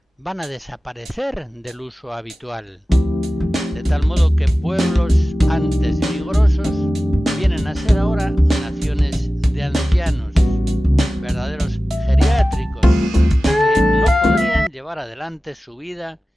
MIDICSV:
0, 0, Header, 1, 6, 480
1, 0, Start_track
1, 0, Key_signature, -1, "minor"
1, 0, Tempo, 620476
1, 333, Time_signature, 4, 2, 24, 8
1, 11347, End_track
2, 0, Start_track
2, 0, Title_t, "Soprano saxophone"
2, 0, Program_c, 0, 64
2, 10420, Note_on_c, 0, 69, 78
2, 10863, Note_off_c, 0, 69, 0
2, 10889, Note_on_c, 0, 77, 84
2, 11122, Note_on_c, 0, 76, 94
2, 11134, Note_off_c, 0, 77, 0
2, 11347, Note_off_c, 0, 76, 0
2, 11347, End_track
3, 0, Start_track
3, 0, Title_t, "Reed electric piano"
3, 0, Program_c, 1, 4
3, 2239, Note_on_c, 1, 53, 57
3, 2246, Note_on_c, 1, 57, 45
3, 2252, Note_on_c, 1, 60, 51
3, 2258, Note_on_c, 1, 64, 52
3, 2258, Note_on_c, 1, 67, 63
3, 3660, Note_off_c, 1, 53, 0
3, 3663, Note_off_c, 1, 57, 0
3, 3666, Note_off_c, 1, 60, 0
3, 3669, Note_off_c, 1, 64, 0
3, 3669, Note_off_c, 1, 67, 0
3, 3691, Note_on_c, 1, 53, 43
3, 3696, Note_on_c, 1, 57, 39
3, 3696, Note_on_c, 1, 60, 35
3, 3698, Note_on_c, 1, 67, 48
3, 3699, Note_on_c, 1, 64, 37
3, 4167, Note_off_c, 1, 53, 0
3, 4176, Note_on_c, 1, 53, 57
3, 4177, Note_off_c, 1, 57, 0
3, 4177, Note_off_c, 1, 60, 0
3, 4178, Note_off_c, 1, 64, 0
3, 4178, Note_off_c, 1, 67, 0
3, 4179, Note_on_c, 1, 58, 53
3, 4184, Note_on_c, 1, 62, 55
3, 4190, Note_on_c, 1, 63, 48
3, 4195, Note_on_c, 1, 67, 66
3, 5118, Note_off_c, 1, 53, 0
3, 5119, Note_off_c, 1, 58, 0
3, 5122, Note_off_c, 1, 62, 0
3, 5125, Note_off_c, 1, 63, 0
3, 5127, Note_off_c, 1, 67, 0
3, 5132, Note_on_c, 1, 51, 53
3, 5136, Note_on_c, 1, 57, 47
3, 5140, Note_on_c, 1, 60, 47
3, 5143, Note_on_c, 1, 62, 51
3, 5152, Note_on_c, 1, 67, 55
3, 6076, Note_off_c, 1, 51, 0
3, 6077, Note_off_c, 1, 57, 0
3, 6079, Note_off_c, 1, 60, 0
3, 6081, Note_off_c, 1, 62, 0
3, 6086, Note_off_c, 1, 67, 0
3, 6097, Note_on_c, 1, 53, 56
3, 6100, Note_on_c, 1, 58, 51
3, 6107, Note_on_c, 1, 60, 52
3, 6110, Note_on_c, 1, 62, 52
3, 6115, Note_on_c, 1, 67, 63
3, 7985, Note_off_c, 1, 53, 0
3, 7986, Note_off_c, 1, 58, 0
3, 7990, Note_off_c, 1, 60, 0
3, 7991, Note_off_c, 1, 62, 0
3, 7994, Note_off_c, 1, 67, 0
3, 8008, Note_on_c, 1, 52, 60
3, 8014, Note_on_c, 1, 55, 54
3, 8016, Note_on_c, 1, 59, 57
3, 8023, Note_on_c, 1, 61, 50
3, 8026, Note_on_c, 1, 66, 66
3, 9212, Note_on_c, 1, 76, 55
3, 9436, Note_off_c, 1, 76, 0
3, 9442, Note_on_c, 1, 78, 59
3, 9571, Note_off_c, 1, 78, 0
3, 9585, Note_on_c, 1, 79, 54
3, 9685, Note_off_c, 1, 79, 0
3, 9691, Note_on_c, 1, 81, 56
3, 9897, Note_off_c, 1, 52, 0
3, 9900, Note_off_c, 1, 55, 0
3, 9901, Note_off_c, 1, 59, 0
3, 9905, Note_off_c, 1, 61, 0
3, 9906, Note_off_c, 1, 66, 0
3, 9915, Note_off_c, 1, 81, 0
3, 9924, Note_on_c, 1, 52, 92
3, 9926, Note_on_c, 1, 55, 85
3, 9929, Note_on_c, 1, 57, 89
3, 9931, Note_on_c, 1, 60, 83
3, 9931, Note_on_c, 1, 65, 111
3, 10093, Note_off_c, 1, 52, 0
3, 10094, Note_off_c, 1, 55, 0
3, 10095, Note_off_c, 1, 57, 0
3, 10096, Note_off_c, 1, 60, 0
3, 10096, Note_off_c, 1, 65, 0
3, 10162, Note_on_c, 1, 52, 78
3, 10166, Note_on_c, 1, 55, 68
3, 10166, Note_on_c, 1, 57, 71
3, 10170, Note_on_c, 1, 60, 73
3, 10174, Note_on_c, 1, 65, 78
3, 10253, Note_off_c, 1, 52, 0
3, 10255, Note_off_c, 1, 55, 0
3, 10255, Note_off_c, 1, 57, 0
3, 10257, Note_off_c, 1, 60, 0
3, 10259, Note_off_c, 1, 65, 0
3, 10637, Note_on_c, 1, 52, 65
3, 10642, Note_on_c, 1, 55, 63
3, 10645, Note_on_c, 1, 57, 57
3, 10647, Note_on_c, 1, 62, 70
3, 10649, Note_on_c, 1, 60, 61
3, 10808, Note_off_c, 1, 52, 0
3, 10810, Note_off_c, 1, 55, 0
3, 10812, Note_off_c, 1, 57, 0
3, 10813, Note_off_c, 1, 62, 0
3, 10814, Note_off_c, 1, 60, 0
3, 10889, Note_on_c, 1, 60, 20
3, 10898, Note_on_c, 1, 65, 26
3, 10953, Note_off_c, 1, 60, 0
3, 10957, Note_off_c, 1, 65, 0
3, 11013, Note_on_c, 1, 52, 86
3, 11017, Note_on_c, 1, 55, 71
3, 11019, Note_on_c, 1, 57, 81
3, 11020, Note_on_c, 1, 60, 77
3, 11023, Note_on_c, 1, 65, 92
3, 11163, Note_off_c, 1, 52, 0
3, 11165, Note_off_c, 1, 55, 0
3, 11166, Note_off_c, 1, 57, 0
3, 11167, Note_off_c, 1, 60, 0
3, 11168, Note_off_c, 1, 65, 0
3, 11262, Note_on_c, 1, 60, 21
3, 11270, Note_on_c, 1, 62, 24
3, 11313, Note_off_c, 1, 60, 0
3, 11317, Note_off_c, 1, 62, 0
3, 11347, End_track
4, 0, Start_track
4, 0, Title_t, "Upright bass"
4, 0, Program_c, 2, 32
4, 2258, Note_on_c, 2, 38, 73
4, 2569, Note_off_c, 2, 38, 0
4, 2632, Note_on_c, 2, 41, 70
4, 2720, Note_off_c, 2, 41, 0
4, 2982, Note_on_c, 2, 38, 67
4, 3091, Note_off_c, 2, 38, 0
4, 3222, Note_on_c, 2, 38, 69
4, 3596, Note_off_c, 2, 38, 0
4, 3596, Note_on_c, 2, 41, 56
4, 3794, Note_off_c, 2, 41, 0
4, 3940, Note_on_c, 2, 38, 70
4, 4051, Note_off_c, 2, 38, 0
4, 4182, Note_on_c, 2, 36, 73
4, 4492, Note_off_c, 2, 36, 0
4, 4555, Note_on_c, 2, 39, 67
4, 4642, Note_off_c, 2, 39, 0
4, 4897, Note_on_c, 2, 36, 73
4, 5009, Note_off_c, 2, 36, 0
4, 5144, Note_on_c, 2, 41, 69
4, 5515, Note_on_c, 2, 45, 64
4, 5527, Note_off_c, 2, 41, 0
4, 5714, Note_off_c, 2, 45, 0
4, 5863, Note_on_c, 2, 41, 65
4, 5972, Note_off_c, 2, 41, 0
4, 6100, Note_on_c, 2, 34, 79
4, 6411, Note_off_c, 2, 34, 0
4, 6477, Note_on_c, 2, 38, 72
4, 6564, Note_off_c, 2, 38, 0
4, 6822, Note_on_c, 2, 34, 69
4, 6931, Note_off_c, 2, 34, 0
4, 7061, Note_on_c, 2, 34, 78
4, 7437, Note_off_c, 2, 34, 0
4, 7437, Note_on_c, 2, 38, 60
4, 7635, Note_off_c, 2, 38, 0
4, 7783, Note_on_c, 2, 34, 66
4, 7891, Note_off_c, 2, 34, 0
4, 8020, Note_on_c, 2, 33, 72
4, 8330, Note_off_c, 2, 33, 0
4, 8389, Note_on_c, 2, 37, 69
4, 8478, Note_off_c, 2, 37, 0
4, 8735, Note_on_c, 2, 33, 65
4, 8846, Note_off_c, 2, 33, 0
4, 8975, Note_on_c, 2, 33, 68
4, 9349, Note_off_c, 2, 33, 0
4, 9349, Note_on_c, 2, 37, 56
4, 9548, Note_off_c, 2, 37, 0
4, 9689, Note_on_c, 2, 33, 67
4, 9802, Note_off_c, 2, 33, 0
4, 9928, Note_on_c, 2, 38, 86
4, 10041, Note_off_c, 2, 38, 0
4, 10173, Note_on_c, 2, 38, 72
4, 10283, Note_off_c, 2, 38, 0
4, 10407, Note_on_c, 2, 50, 82
4, 10520, Note_off_c, 2, 50, 0
4, 10647, Note_on_c, 2, 33, 69
4, 10848, Note_off_c, 2, 33, 0
4, 11017, Note_on_c, 2, 38, 79
4, 11108, Note_off_c, 2, 38, 0
4, 11252, Note_on_c, 2, 50, 62
4, 11345, Note_off_c, 2, 50, 0
4, 11347, End_track
5, 0, Start_track
5, 0, Title_t, "Muted upright bass strokes"
5, 2875, Note_on_c, 9, 29, 31
5, 2952, Note_off_c, 9, 29, 0
5, 3114, Note_on_c, 9, 29, 26
5, 3192, Note_off_c, 9, 29, 0
5, 3833, Note_on_c, 9, 29, 29
5, 3910, Note_off_c, 9, 29, 0
5, 4075, Note_on_c, 9, 29, 30
5, 4152, Note_off_c, 9, 29, 0
5, 4793, Note_on_c, 9, 29, 28
5, 4871, Note_off_c, 9, 29, 0
5, 5040, Note_on_c, 9, 29, 28
5, 5117, Note_off_c, 9, 29, 0
5, 5753, Note_on_c, 9, 29, 28
5, 5830, Note_off_c, 9, 29, 0
5, 5997, Note_on_c, 9, 29, 30
5, 6074, Note_off_c, 9, 29, 0
5, 6716, Note_on_c, 9, 29, 29
5, 6794, Note_off_c, 9, 29, 0
5, 6952, Note_on_c, 9, 29, 28
5, 7029, Note_off_c, 9, 29, 0
5, 7674, Note_on_c, 9, 29, 32
5, 7751, Note_off_c, 9, 29, 0
5, 7917, Note_on_c, 9, 29, 30
5, 7994, Note_off_c, 9, 29, 0
5, 8630, Note_on_c, 9, 29, 29
5, 8707, Note_off_c, 9, 29, 0
5, 8865, Note_on_c, 9, 29, 28
5, 8943, Note_off_c, 9, 29, 0
5, 9583, Note_on_c, 9, 29, 29
5, 9660, Note_off_c, 9, 29, 0
5, 9826, Note_on_c, 9, 29, 28
5, 9903, Note_off_c, 9, 29, 0
5, 10064, Note_on_c, 9, 29, 34
5, 10142, Note_off_c, 9, 29, 0
5, 10880, Note_on_c, 9, 29, 31
5, 10957, Note_off_c, 9, 29, 0
5, 11347, End_track
6, 0, Start_track
6, 0, Title_t, "Drums"
6, 331, Note_on_c, 9, 42, 49
6, 408, Note_off_c, 9, 42, 0
6, 815, Note_on_c, 9, 42, 41
6, 893, Note_off_c, 9, 42, 0
6, 1294, Note_on_c, 9, 42, 43
6, 1372, Note_off_c, 9, 42, 0
6, 1779, Note_on_c, 9, 42, 45
6, 1856, Note_off_c, 9, 42, 0
6, 2257, Note_on_c, 9, 36, 86
6, 2257, Note_on_c, 9, 42, 65
6, 2334, Note_off_c, 9, 36, 0
6, 2334, Note_off_c, 9, 42, 0
6, 2500, Note_on_c, 9, 42, 44
6, 2577, Note_off_c, 9, 42, 0
6, 2739, Note_on_c, 9, 42, 61
6, 2740, Note_on_c, 9, 38, 78
6, 2817, Note_off_c, 9, 42, 0
6, 2818, Note_off_c, 9, 38, 0
6, 2981, Note_on_c, 9, 42, 50
6, 3058, Note_off_c, 9, 42, 0
6, 3113, Note_on_c, 9, 36, 57
6, 3190, Note_off_c, 9, 36, 0
6, 3222, Note_on_c, 9, 42, 66
6, 3300, Note_off_c, 9, 42, 0
6, 3460, Note_on_c, 9, 36, 61
6, 3461, Note_on_c, 9, 42, 43
6, 3537, Note_off_c, 9, 36, 0
6, 3539, Note_off_c, 9, 42, 0
6, 3703, Note_on_c, 9, 38, 81
6, 3703, Note_on_c, 9, 42, 70
6, 3780, Note_off_c, 9, 42, 0
6, 3781, Note_off_c, 9, 38, 0
6, 3834, Note_on_c, 9, 36, 58
6, 3911, Note_off_c, 9, 36, 0
6, 3942, Note_on_c, 9, 42, 50
6, 4020, Note_off_c, 9, 42, 0
6, 4181, Note_on_c, 9, 36, 91
6, 4181, Note_on_c, 9, 42, 69
6, 4259, Note_off_c, 9, 36, 0
6, 4259, Note_off_c, 9, 42, 0
6, 4422, Note_on_c, 9, 42, 48
6, 4499, Note_off_c, 9, 42, 0
6, 4659, Note_on_c, 9, 42, 60
6, 4660, Note_on_c, 9, 38, 76
6, 4737, Note_off_c, 9, 38, 0
6, 4737, Note_off_c, 9, 42, 0
6, 4902, Note_on_c, 9, 42, 49
6, 4980, Note_off_c, 9, 42, 0
6, 5140, Note_on_c, 9, 42, 60
6, 5217, Note_off_c, 9, 42, 0
6, 5378, Note_on_c, 9, 42, 44
6, 5455, Note_off_c, 9, 42, 0
6, 5617, Note_on_c, 9, 38, 88
6, 5617, Note_on_c, 9, 42, 62
6, 5694, Note_off_c, 9, 42, 0
6, 5695, Note_off_c, 9, 38, 0
6, 5754, Note_on_c, 9, 36, 61
6, 5832, Note_off_c, 9, 36, 0
6, 5860, Note_on_c, 9, 42, 45
6, 5938, Note_off_c, 9, 42, 0
6, 5998, Note_on_c, 9, 38, 28
6, 6075, Note_off_c, 9, 38, 0
6, 6101, Note_on_c, 9, 36, 93
6, 6102, Note_on_c, 9, 42, 67
6, 6178, Note_off_c, 9, 36, 0
6, 6179, Note_off_c, 9, 42, 0
6, 6342, Note_on_c, 9, 42, 44
6, 6419, Note_off_c, 9, 42, 0
6, 6579, Note_on_c, 9, 38, 86
6, 6579, Note_on_c, 9, 42, 59
6, 6656, Note_off_c, 9, 42, 0
6, 6657, Note_off_c, 9, 38, 0
6, 6820, Note_on_c, 9, 42, 56
6, 6897, Note_off_c, 9, 42, 0
6, 6953, Note_on_c, 9, 36, 57
6, 7031, Note_off_c, 9, 36, 0
6, 7058, Note_on_c, 9, 42, 62
6, 7136, Note_off_c, 9, 42, 0
6, 7300, Note_on_c, 9, 42, 46
6, 7301, Note_on_c, 9, 36, 62
6, 7377, Note_off_c, 9, 42, 0
6, 7378, Note_off_c, 9, 36, 0
6, 7540, Note_on_c, 9, 42, 68
6, 7541, Note_on_c, 9, 38, 90
6, 7617, Note_off_c, 9, 42, 0
6, 7618, Note_off_c, 9, 38, 0
6, 7673, Note_on_c, 9, 36, 66
6, 7750, Note_off_c, 9, 36, 0
6, 7784, Note_on_c, 9, 42, 53
6, 7861, Note_off_c, 9, 42, 0
6, 8018, Note_on_c, 9, 36, 96
6, 8021, Note_on_c, 9, 42, 73
6, 8096, Note_off_c, 9, 36, 0
6, 8098, Note_off_c, 9, 42, 0
6, 8256, Note_on_c, 9, 42, 45
6, 8333, Note_off_c, 9, 42, 0
6, 8498, Note_on_c, 9, 42, 63
6, 8499, Note_on_c, 9, 38, 87
6, 8576, Note_off_c, 9, 38, 0
6, 8576, Note_off_c, 9, 42, 0
6, 8731, Note_on_c, 9, 42, 47
6, 8809, Note_off_c, 9, 42, 0
6, 8972, Note_on_c, 9, 42, 67
6, 9050, Note_off_c, 9, 42, 0
6, 9210, Note_on_c, 9, 42, 47
6, 9288, Note_off_c, 9, 42, 0
6, 9449, Note_on_c, 9, 38, 86
6, 9449, Note_on_c, 9, 42, 65
6, 9526, Note_off_c, 9, 42, 0
6, 9527, Note_off_c, 9, 38, 0
6, 9582, Note_on_c, 9, 36, 62
6, 9659, Note_off_c, 9, 36, 0
6, 9685, Note_on_c, 9, 42, 48
6, 9763, Note_off_c, 9, 42, 0
6, 9923, Note_on_c, 9, 49, 94
6, 9927, Note_on_c, 9, 36, 99
6, 10000, Note_off_c, 9, 49, 0
6, 10004, Note_off_c, 9, 36, 0
6, 10168, Note_on_c, 9, 42, 52
6, 10245, Note_off_c, 9, 42, 0
6, 10293, Note_on_c, 9, 42, 34
6, 10299, Note_on_c, 9, 36, 66
6, 10370, Note_off_c, 9, 42, 0
6, 10376, Note_off_c, 9, 36, 0
6, 10399, Note_on_c, 9, 42, 67
6, 10400, Note_on_c, 9, 38, 90
6, 10476, Note_off_c, 9, 42, 0
6, 10477, Note_off_c, 9, 38, 0
6, 10637, Note_on_c, 9, 42, 60
6, 10714, Note_off_c, 9, 42, 0
6, 10879, Note_on_c, 9, 42, 78
6, 10883, Note_on_c, 9, 36, 64
6, 10956, Note_off_c, 9, 42, 0
6, 10960, Note_off_c, 9, 36, 0
6, 11014, Note_on_c, 9, 42, 35
6, 11091, Note_off_c, 9, 42, 0
6, 11120, Note_on_c, 9, 42, 56
6, 11197, Note_off_c, 9, 42, 0
6, 11347, End_track
0, 0, End_of_file